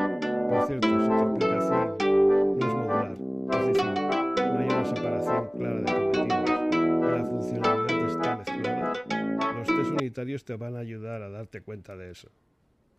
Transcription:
0.00 0.21 G2 loud
0.00 0.19 B2 medium
0.00 0.21 D4 medium
0.20 0.58 D2 medium
0.20 0.63 B2 medium
0.20 0.64 D4 medium
0.50 0.63 G3 medium
0.50 0.64 B3 medium
0.50 0.64 D4 medium
0.79 1.40 A2 loud
0.79 1.40 E4 loud
0.83 1.36 C3 medium
1.09 1.23 A3 medium
1.09 1.23 C4 soft
1.09 1.23 E4 medium
1.39 1.77 F#2 medium
1.39 1.95 E3 medium
1.39 1.95 A4 medium
1.70 1.83 A3 medium
1.70 1.83 C4 medium
1.70 1.83 E4 medium
1.99 2.60 G2 medium
1.99 2.55 D3 medium
1.99 2.60 G4 medium
2.29 2.42 G3 soft
2.29 2.42 B3 medium
2.29 2.42 D4 soft
2.58 2.79 D2 medium
2.58 3.02 D3 medium
2.58 3.02 F4 medium
2.88 3.02 A1 medium
2.88 3.01 G3 medium
2.88 3.02 B3 medium
2.88 3.02 D4 medium
3.04 3.16 B1 medium
3.17 3.78 C2 medium
3.49 3.72 E3 medium
3.49 3.61 G3 medium
3.49 3.62 C4 medium
3.49 3.62 E4 medium
3.49 3.74 G4 medium
3.74 4.15 G2 medium
3.74 3.77 E3 soft
3.74 3.77 G4 medium
3.79 3.93 C3 medium
3.79 3.92 F#4 medium
3.96 4.09 D3 medium
3.96 4.10 F#4 medium
4.08 4.21 G3 medium
4.08 4.21 C4 medium
4.08 4.21 E4 medium
4.08 4.38 E4 medium
4.13 4.36 C3 medium
4.35 4.95 C2 medium
4.35 4.66 B3 medium
4.42 4.69 E2 medium
4.68 4.80 A3 soft
4.68 4.80 C4 medium
4.68 4.95 D4 medium
4.68 4.80 E4 medium
4.75 4.97 B2 medium
4.94 5.32 E2 medium
4.94 5.37 D4 medium
5.01 5.40 B2 medium
5.26 5.38 A3 medium
5.26 5.39 C4 medium
5.26 5.39 E4 medium
5.54 5.92 B1 medium
5.85 5.97 G3 medium
5.85 5.97 B3 soft
5.85 5.98 E4 medium
5.85 6.11 G4 medium
5.89 6.12 E3 medium
6.12 6.50 B1 medium
6.12 6.22 D#3 medium
6.12 6.19 F#4 medium
6.30 6.45 D#3 medium
6.30 6.45 F#4 medium
6.42 6.70 B2 medium
6.42 6.55 F#3 medium
6.42 6.55 B3 medium
6.42 6.56 D#4 medium
6.47 6.72 D#4 medium
6.71 7.30 E2 loud
6.71 7.60 B2 medium
6.71 7.59 E4 medium
7.01 7.14 G3 soft
7.01 7.14 B3 medium
7.01 7.14 E4 medium
7.29 7.67 B1 medium
7.61 7.73 G3 medium
7.61 7.74 B3 medium
7.61 7.74 E4 medium
7.61 7.88 A4 medium
7.88 8.27 E2 medium
7.88 8.22 E4 medium
8.19 8.32 G#3 medium
8.19 8.33 B3 soft
8.19 8.33 E4 medium
8.23 8.30 B3 medium
8.47 8.86 B1 medium
8.47 8.64 C#4 medium
8.64 8.93 B3 medium
8.81 8.93 G#3 medium
8.81 8.92 B3 medium
8.81 8.93 E4 medium
8.94 8.99 B3 medium
9.07 9.45 A1 medium
9.07 9.40 C#4 medium
9.38 9.50 A3 medium
9.38 9.51 C#4 soft
9.38 9.67 C#4 medium
9.38 9.51 E4 soft
9.65 10.00 B1 medium
9.65 9.97 E4 medium
9.96 10.00 A3 medium
9.96 10.00 C#4 soft
9.96 10.00 E4 medium

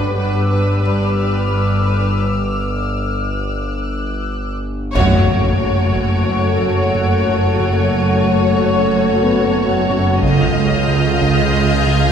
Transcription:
0.00 4.95 G1 medium
0.00 0.16 G3 soft
0.00 0.17 D4 soft
0.00 0.80 D4 soft
0.00 2.19 G4 medium
0.00 0.15 B4 soft
0.00 2.19 B4 soft
0.00 2.19 D5 medium
0.00 0.81 F#5 soft
0.00 4.57 D6 soft
0.16 0.75 G2 soft
0.16 0.49 G3 soft
0.16 0.50 D4 soft
0.16 0.49 B4 soft
0.16 4.58 E6 soft
0.50 0.83 G3 soft
0.50 0.83 D4 soft
0.50 0.81 B4 soft
0.82 1.42 G2 soft
0.82 1.17 G3 soft
0.82 1.16 D4 soft
0.82 1.16 B4 soft
0.82 3.64 F6 soft
1.17 1.50 G3 soft
1.17 1.50 D4 soft
1.17 1.49 B4 soft
1.50 2.10 G2 soft
1.50 1.84 G3 soft
1.50 1.84 D4 soft
1.50 1.83 B4 soft
1.85 2.19 G3 soft
1.85 2.19 D4 soft
1.85 2.19 B4 soft
3.64 4.57 F#6 soft
4.94 10.18 F#1 medium
4.94 10.18 F#1 soft
4.94 10.18 F#2 medium
4.94 5.16 F#2 loud
4.94 10.18 A3 soft
4.94 10.18 F#4 soft
4.94 10.18 A4 medium
4.94 10.18 C#5 soft
4.94 6.90 C#5 soft
4.94 10.18 C#5 medium
4.94 9.87 C#5 soft
4.94 10.18 F#5 medium
4.94 8.16 D7 soft
4.94 taiko soft
4.94 impact soft
5.30 5.50 F#2 soft
5.64 5.83 F#2 soft
5.95 6.15 F#2 medium
5.95 taiko soft
6.29 6.49 F#2 soft
6.61 6.81 F#2 soft
6.95 7.14 F#2 medium
7.29 7.48 F#2 soft
7.60 7.80 F#2 medium
7.94 8.13 F#2 soft
8.16 9.21 D#7 soft
8.26 8.45 F#2 soft
8.56 8.78 F#2 medium
8.56 9.88 C#5 soft
8.92 9.12 F#2 soft
9.23 9.44 F#2 soft
9.23 11.16 B3 soft
9.23 11.17 B4 soft
9.58 9.77 F#2 medium
9.89 10.09 F#2 soft
9.89 11.82 C#4 soft
9.89 11.82 C#5 soft
10.21 12.12 C#2 medium
10.21 12.12 C#2 soft
10.21 10.43 C#3 medium
10.21 12.12 G#3 soft
10.21 12.12 F4 soft
10.21 12.12 G#4 soft
10.21 12.12 D#5 soft
10.21 12.12 F5 soft
10.21 12.12 F6 soft
10.21 12.12 G6 soft
10.21 taiko soft
10.55 10.75 C#3 soft
10.88 11.08 C#3 soft
11.20 11.41 C#3 medium
11.20 taiko soft
11.54 11.73 C#3 soft
11.54 12.12 G#6 soft
11.87 12.06 C#3 soft

